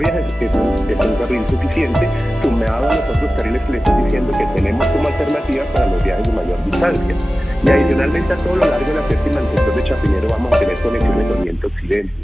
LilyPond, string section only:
\new Staff \with { instrumentName = "String section" } { \time 4/4 \key a \minor \tempo 4 = 63 << { <a g' d''>1 | <b d''>2. cis''4 | <d e'>2.~ <d e'>8 d'8 | } \\ { <e' b'>1 | <f e' gis'>2. <a g' bis'>4~ | <a g' bis'>2.~ <a g' bis'>8 <g a'>8 | } >> }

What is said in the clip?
viajes es un, es un carril suficiente, sumado a los otros carriles que le estoy diciendo que tenemos como alternativas para los viajes de mayor distancia. Y adicionalmente a todo lo largo de la séptima en el sector de Chapinero vamos a tener conexiones oriente-occidente,